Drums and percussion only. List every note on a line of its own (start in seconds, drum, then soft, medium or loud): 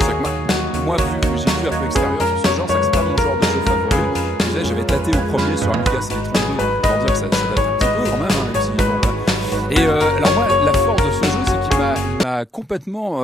0.00 kick loud
0.00 closed hi-hat medium
0.25 closed hi-hat medium
0.49 snare loud
0.49 closed hi-hat medium
0.74 closed hi-hat medium
0.98 kick medium
0.98 closed hi-hat medium
1.23 kick medium
1.23 closed hi-hat medium
1.47 snare loud
1.47 closed hi-hat medium
1.72 closed hi-hat medium
1.96 kick loud
1.96 closed hi-hat medium
2.20 closed hi-hat medium
2.44 snare loud
2.44 closed hi-hat medium
2.69 closed hi-hat medium
2.93 kick medium
2.93 closed hi-hat medium
3.18 kick medium
3.18 closed hi-hat medium
3.42 snare loud
3.42 closed hi-hat medium
3.67 kick medium
3.67 closed hi-hat medium
3.91 kick loud
3.91 closed hi-hat medium
4.15 closed hi-hat medium
4.40 snare loud
4.40 closed hi-hat medium
4.65 closed hi-hat medium
4.89 kick medium
4.89 closed hi-hat medium
5.13 kick medium
5.13 closed hi-hat medium
5.38 snare soft
5.62 mid tom medium
5.74 floor tom medium
5.86 kick loud
5.86 closed hi-hat medium
6.10 closed hi-hat medium
6.35 snare loud
6.35 closed hi-hat medium
6.59 closed hi-hat medium
6.84 kick medium
6.84 closed hi-hat medium
7.08 kick medium
7.08 closed hi-hat medium
7.32 snare loud
7.32 closed hi-hat medium
7.57 kick medium
7.57 closed hi-hat medium
7.81 kick loud
7.81 closed hi-hat medium
8.05 closed hi-hat medium
8.30 snare loud
8.30 closed hi-hat medium
8.54 closed hi-hat medium
8.79 kick medium
8.79 closed hi-hat medium
9.03 kick loud
9.03 closed hi-hat medium
9.27 snare loud
9.27 closed hi-hat medium
9.52 closed hi-hat medium
9.76 kick loud
9.76 closed hi-hat medium
10.01 closed hi-hat medium
10.25 snare loud
10.25 closed hi-hat medium
10.50 closed hi-hat medium
10.74 kick medium
10.74 closed hi-hat medium
10.98 kick medium
10.98 closed hi-hat medium
11.23 snare loud
11.23 closed hi-hat medium
11.47 kick medium
11.47 closed hi-hat medium
11.71 kick loud
11.71 closed hi-hat medium
11.96 closed hi-hat medium
12.20 snare loud
12.20 closed hi-hat medium